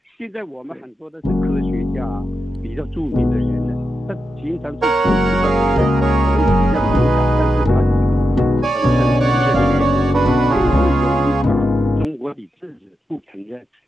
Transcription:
1.23 upright bass F#1, grand piano F#2 C#3 F#3 G#3 A#3
1.27 grand piano F#4
3.12 grand piano B1 B2 D#3 G#3 B3
3.16 upright bass B1, grand piano F#4
4.82 bandoneon A#4 C#5 F#5
5.04 upright bass F#1, grand piano F#2 C#3 F#3 G#3 A#3
5.09 grand piano F#4
5.43 bandoneon G#4 A#4 F5
5.76 upright bass C#2, grand piano C#2 C#3 G#3 A#3 F#4, bandoneon D#5
6.01 bandoneon G#4 A#4 C#5
6.38 bandoneon C#4 A#4
6.47 upright bass F#1, grand piano F#2 C#3 F#3 G#3 A#3 F#4
6.73 bandoneon D#4 G#4 B4
6.77 upright bass G#1, grand piano G#1
6.83 upright bass A1, grand piano A1
6.89 upright bass A#1, grand piano A#1
6.93 upright bass B1, grand piano B1 B2 D#3 G#3 B3
6.98 grand piano F#4
7.65 upright bass F#1, grand piano F#1 F#2 D#3 G#3 B3 F#4
8.37 grand piano B1 B2 D#3 G#3 B3 F#4, upright bass B1
8.62 bandoneon C#5 D5 G#5
8.82 upright bass B1, grand piano B1 B2 C#3 D3 B3 F#4
9.20 bandoneon C#5 D5 F#5
9.54 upright bass F#1, grand piano F#1 F#2 C#3 D3 B3, bandoneon F5
9.58 grand piano F#4
9.80 bandoneon F#4 D5
10.14 bandoneon D4 F#4 B4
10.26 upright bass B1, grand piano B1 B2 D3 B3 C#4 F#4
10.50 bandoneon F4 G#4 C#5
10.55 upright bass A#1, grand piano A#1
10.61 upright bass B1, grand piano B1
10.67 upright bass C2, grand piano C2
10.71 upright bass C#2, grand piano C#2 C#3 G#3 B3
10.76 grand piano F4
11.42 upright bass G#1, grand piano G#1 G#2 C#3 G#3 B3 F4

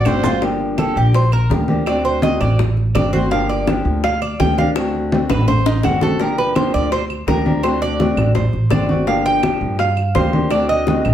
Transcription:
Already playing: cuban tres D5, flute F#5
0.05 upright bass G1, nylon-string guitar D3 A3 C4 F#4, trumpet C5, low bongo, low conga, claves, maracas
0.23 nylon-string guitar A3 C4 F#4, cuban tres F4, low bongo, low conga, maracas
0.41 nylon-string guitar D3 F3 A#3 D4 G4, high bongo, high conga
0.60 high conga
0.78 nylon-string guitar D3 F3 A#3 D4 G4, cuban tres A4, high bongo, high conga, claves
0.96 upright bass A#1, cuban tres G4, high conga
1.14 cuban tres C5, muted nylon-string guitar stroke, high bongo, high conga
1.32 cuban tres A#4, high conga, claves
1.50 upright bass D2, nylon-string guitar F3 A#3 D4 G4, high bongo, low bongo, high conga
1.68 nylon-string guitar F3 A#3 D4 G4, high conga
1.86 nylon-string guitar D3 A3 C4 F#4, cuban tres D5, high bongo, high conga, claves
2.04 cuban tres C5, high conga
2.22 nylon-string guitar D3 A3 C4 F#4, cuban tres D#5, high bongo, high conga
2.41 upright bass A1, cuban tres D5, high bongo, high conga, low conga, claves
2.59 muted nylon-string guitar stroke, high bongo, high conga, low conga
2.77 high bongo, high conga
2.95 upright bass G1, nylon-string guitar D3 A3 C4 F#4, cuban tres D5, high bongo, low bongo, high conga, claves
3.13 nylon-string guitar A3 C4 F#4, cuban tres C5, high bongo, high conga
3.31 nylon-string guitar D3 F3 A#3 D4 G4, cuban tres F5, high bongo
3.49 cuban tres D5, high conga
3.67 nylon-string guitar D3 F3 A#3 D4 G4, high bongo, high conga, claves
3.85 upright bass D2, high conga
4.03 cuban tres F5, muted nylon-string guitar stroke, high bongo, high conga
4.22 cuban tres D5, high conga, claves
4.40 upright bass D2, nylon-string guitar F3 A#3 D4 G4, cuban tres G5, high bongo, low bongo, high conga
4.58 nylon-string guitar F3 A#3 D4 G4, cuban tres F5, high conga
4.76 nylon-string guitar D3 A3 C4 F#4, high bongo, high conga, claves
4.95 high conga
5.12 nylon-string guitar D3 A3 C4 F#4, high conga
5.29 upright bass A1, cuban tres B4, low bongo, high conga, low conga, claves
5.48 cuban tres C5, muted nylon-string guitar stroke, low bongo, high conga, low conga
5.66 cuban tres D#4, low bongo, high conga
5.83 upright bass G1, nylon-string guitar D3 A3 C4 F#4, cuban tres F#4, low bongo, high conga, claves
6.01 nylon-string guitar A3 C4 F#4, cuban tres A4, low bongo, high conga
6.20 nylon-string guitar D3 F3 A#3 D4 G4, cuban tres A#4, high bongo, high conga
6.38 cuban tres B4, high conga
6.55 nylon-string guitar D3 F3 A#3 D4 G4, cuban tres C5, high bongo, high conga, claves
6.74 upright bass D2, cuban tres D5, high conga
6.91 cuban tres C5, muted nylon-string guitar stroke, high bongo, high conga
7.10 high conga, claves
7.27 upright bass D2, nylon-string guitar F3 A#3 D4 G4, cuban tres A#4, high bongo, low bongo, high conga
7.45 nylon-string guitar F3 A#3 D4 G4, high conga
7.63 nylon-string guitar D3 A3 C4 F#4, cuban tres C5, high bongo, high conga, claves
7.82 cuban tres D5, high conga
7.99 nylon-string guitar D3 A3 C4 F#4, high bongo, high conga
8.16 upright bass A1, high bongo, high conga, low conga, claves
8.35 cuban tres C5, muted nylon-string guitar stroke, high bongo, high conga, low conga
8.53 upright bass A1, high bongo, high conga
8.70 upright bass G1, nylon-string guitar D3 A3 C4 F#4, cuban tres D5, high bongo, low bongo, high conga, claves
8.89 nylon-string guitar A3 C4 F#4, high bongo, high conga
9.07 nylon-string guitar D3 F3 A#3 D4 G4, cuban tres F5, high bongo, high conga
9.25 cuban tres G5, high conga
9.42 nylon-string guitar D3 F3 A#3 D4 G4, high bongo, high conga, claves
9.61 upright bass G2, high conga
9.79 cuban tres F5, muted nylon-string guitar stroke, high bongo, high conga
9.97 high conga, claves
10.15 upright bass D2, nylon-string guitar F3 A#3 D4 G4, cuban tres C5, high bongo, low bongo, high conga
10.33 nylon-string guitar F3 A#3 D4 G4, high conga
10.51 nylon-string guitar D3 A3 C4 F#4, cuban tres D5, high bongo, claves
10.69 cuban tres D#5, high conga
10.86 nylon-string guitar D3 A3 C4 F#4, high bongo, high conga
11.05 upright bass A1, high bongo, high conga, low conga, claves

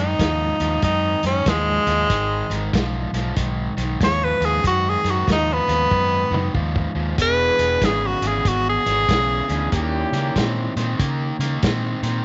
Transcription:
Already playing: fingered electric bass F#2, overdriven electric guitar G#2 D#3
0.00 tenor saxophone D#4
0.19 fingered electric bass D#2, overdriven electric guitar G#2 F3, kick, snare, closed hi-hat
0.60 fingered electric bass D#2, overdriven electric guitar G#2 F3, snare, closed hi-hat
0.82 fingered electric bass F#2, overdriven electric guitar G#2 D#3, tenor saxophone D#4, kick, snare, closed hi-hat
1.23 fingered electric bass F#2, overdriven electric guitar G#2 D#3, tenor saxophone C#4, snare, closed hi-hat
1.46 fingered electric bass D#2, overdriven electric guitar G#2 F3, tenor saxophone G#3, kick, snare, closed hi-hat
1.87 fingered electric bass D#2, overdriven electric guitar G#2 F3, snare, closed hi-hat
2.09 fingered electric bass G#1, overdriven electric guitar G#2 D#3, kick, snare, closed hi-hat
2.50 fingered electric bass G#1, overdriven electric guitar G#2 D#3, snare, closed hi-hat
2.73 fingered electric bass B1, overdriven electric guitar G#2 F3, kick, snare, closed hi-hat
3.13 fingered electric bass B1, overdriven electric guitar G#2 F3, snare, closed hi-hat
3.36 fingered electric bass B1, overdriven electric guitar G#2 D#3, kick, snare, closed hi-hat
3.77 fingered electric bass B1, overdriven electric guitar G#2 D#3, snare, closed hi-hat
4.00 fingered electric bass D#2, overdriven electric guitar G#2 F3, kick, snare, closed hi-hat
4.04 tenor saxophone C#5
4.24 tenor saxophone B4
4.40 fingered electric bass D#2, overdriven electric guitar G#2 F3, snare, closed hi-hat
4.45 tenor saxophone G#4
4.63 fingered electric bass F#2, overdriven electric guitar G#2 D#3, kick, snare, closed hi-hat
4.67 tenor saxophone F#4
4.90 tenor saxophone G#4
5.04 fingered electric bass F#2, overdriven electric guitar G#2 D#3, snare, closed hi-hat
5.11 tenor saxophone F#4
5.27 fingered electric bass D#2, overdriven electric guitar G#2 F3, kick, snare, closed hi-hat
5.32 tenor saxophone D#4
5.53 tenor saxophone B3
5.67 fingered electric bass D#2, overdriven electric guitar G#2 F3, snare, closed hi-hat
5.91 fingered electric bass F#2, overdriven electric guitar G#2 D#3, kick
6.31 fingered electric bass F#2, overdriven electric guitar G#2 D#3, mid tom
6.54 fingered electric bass D#2, overdriven electric guitar G#2 F3, kick
6.76 kick
6.95 fingered electric bass D#2, overdriven electric guitar G#2 F3
7.17 fingered electric bass E1, overdriven electric guitar E2 B2, horn section G#3 D4 E4 G#4, kick, closed hi-hat
7.22 tenor saxophone B4
7.59 fingered electric bass E1, overdriven electric guitar E2 B2, snare, closed hi-hat
7.81 fingered electric bass G#1, overdriven electric guitar E2 C#3, kick, snare, closed hi-hat
7.85 tenor saxophone G#4
8.07 tenor saxophone F#4
8.22 fingered electric bass G#1, overdriven electric guitar E2 C#3, snare, closed hi-hat
8.27 tenor saxophone G#4
8.44 fingered electric bass G#1, overdriven electric guitar E2 B2, tenor saxophone F#4, kick, snare, closed hi-hat
8.69 tenor saxophone G#4
8.86 fingered electric bass G#1, overdriven electric guitar E2 B2, snare, closed hi-hat
9.08 fingered electric bass B1, overdriven electric guitar E2 C#3, kick, snare, closed hi-hat
9.48 fingered electric bass D2, overdriven electric guitar E2 C#3, horn section G#3 D4 E4 G#4, snare, closed hi-hat
9.72 fingered electric bass D#2, overdriven electric guitar D#3 A#3, horn section G3 C#4 E4 G4, kick, closed hi-hat
10.12 fingered electric bass C#3, overdriven electric guitar D#3 A#3, snare, closed hi-hat
10.35 fingered electric bass A#2, overdriven electric guitar D#3 C4, kick, snare, closed hi-hat
10.76 fingered electric bass A#2, overdriven electric guitar D#3 C4, snare, closed hi-hat
10.99 fingered electric bass C#3, overdriven electric guitar D#3 A#3, kick, closed hi-hat
11.39 fingered electric bass C#3, overdriven electric guitar D#3 A#3, snare, closed hi-hat
11.63 fingered electric bass A#2, overdriven electric guitar D#3 C4, kick, snare, closed hi-hat
12.03 fingered electric bass A#2, overdriven electric guitar D#3 C4, snare, closed hi-hat

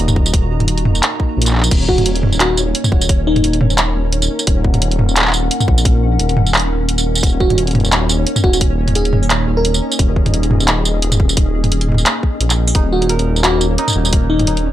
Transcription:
Already playing: ambient pad A#3 D#4 D#5, synth texture F#4 A#5
0.00 detuned saw bass D#1
0.08 mid tom, tambourine
0.16 kick
0.26 tambourine
0.33 detuned saw bass D#1, kick, closed hi-hat
0.60 closed hi-hat, mid tom
0.68 closed hi-hat
0.78 closed hi-hat
0.85 mid tom
0.95 tambourine
1.03 clap, closed hi-hat
1.20 kick
1.37 detuned saw bass A#1
1.42 closed hi-hat
1.46 clap, closed hi-hat, tambourine
1.49 clap
1.51 clap
1.53 clap
1.56 clap
1.58 clap
1.61 clap, tambourine
1.71 detuned saw bass D#1, synth texture C#4 C#5, ambient pad A#4, kick, closed hi-hat, crash
1.89 fm electric piano F#4, kick
1.98 closed hi-hat, mid tom
2.06 closed hi-hat
2.15 closed hi-hat
2.23 mid tom
2.33 tambourine
2.40 fm electric piano F#4, clap, closed hi-hat
2.57 tambourine
2.75 closed hi-hat
2.84 mid tom, tambourine
2.92 detuned saw bass D#1, kick
3.01 tambourine
3.09 kick, closed hi-hat
3.27 fm electric piano D#4
3.36 closed hi-hat, mid tom
3.44 closed hi-hat
3.53 closed hi-hat
3.61 mid tom
3.70 tambourine
3.78 clap, closed hi-hat
3.95 detuned saw bass D#1
4.13 closed hi-hat
4.22 tambourine
4.39 tambourine
4.47 detuned saw bass D#1, synth texture F#5, kick, closed hi-hat
4.64 kick
4.74 closed hi-hat, mid tom
4.82 closed hi-hat
4.91 closed hi-hat
4.99 mid tom
5.09 tambourine
5.16 clap, closed hi-hat
5.19 clap
5.22 clap
5.26 clap
5.28 clap
5.31 clap, tambourine
5.51 closed hi-hat
5.60 mid tom, tambourine
5.68 detuned saw bass A#1, kick
5.78 tambourine
5.85 kick, closed hi-hat
6.19 detuned saw bass D#1, closed hi-hat
6.29 closed hi-hat
6.37 mid tom
6.46 tambourine
6.54 clap, closed hi-hat
6.57 closed hi-hat
6.60 closed hi-hat
6.89 closed hi-hat
6.98 tambourine
7.15 tambourine
7.18 tambourine
7.21 detuned saw bass D#1, synth texture C#5, ambient pad D#5, kick, closed hi-hat, tambourine
7.23 tambourine
7.27 tambourine
7.29 tambourine
7.40 fm electric piano F#4, kick
7.50 closed hi-hat, mid tom
7.58 closed hi-hat
7.67 closed hi-hat
7.71 closed hi-hat
7.75 closed hi-hat, mid tom
7.80 closed hi-hat
7.85 tambourine
7.92 clap, closed hi-hat
8.09 tambourine
8.27 closed hi-hat
8.36 mid tom, tambourine
8.44 detuned saw bass D#1, fm electric piano F#4, kick
8.53 fm electric piano F#4, tambourine
8.61 kick, closed hi-hat
8.88 closed hi-hat, mid tom
8.95 fm electric piano G#4, closed hi-hat
9.05 closed hi-hat
9.13 mid tom
9.23 tambourine
9.30 clap, closed hi-hat
9.47 detuned saw bass D#1
9.57 fm electric piano A#4
9.65 closed hi-hat
9.74 tambourine
9.92 tambourine
9.99 detuned saw bass D#1, synth texture G#4, kick, closed hi-hat
10.16 kick
10.26 closed hi-hat, mid tom
10.34 closed hi-hat
10.43 closed hi-hat
10.51 mid tom
10.60 tambourine
10.68 clap, closed hi-hat
10.85 tambourine
11.02 detuned saw bass D#1, closed hi-hat
11.12 mid tom, tambourine
11.20 kick
11.29 tambourine
11.37 detuned saw bass D#1, kick, closed hi-hat
11.64 closed hi-hat, mid tom
11.72 closed hi-hat
11.81 closed hi-hat
11.89 mid tom
11.92 mid tom
11.95 mid tom, tambourine
12.06 clap, closed hi-hat
12.23 kick
12.40 detuned saw bass A#1, closed hi-hat
12.50 clap, closed hi-hat, tambourine
12.68 tambourine
12.75 detuned saw bass D#1, ambient pad A#3 D#4 A#4, synth texture C#4 C#5, santur D#4, kick, closed hi-hat
12.93 fm electric piano F#4
13.02 closed hi-hat
13.09 santur A#4, closed hi-hat
13.19 closed hi-hat
13.36 tambourine
13.44 santur A#3, fm electric piano F#4, clap, closed hi-hat
13.61 tambourine
13.78 santur D#4, closed hi-hat
13.88 mid tom, tambourine
13.90 tambourine
13.93 detuned saw bass D#1, tambourine
14.05 tambourine
14.13 kick, closed hi-hat
14.30 fm electric piano D#4
14.39 closed hi-hat, mid tom
14.47 santur D#4, closed hi-hat
14.57 closed hi-hat

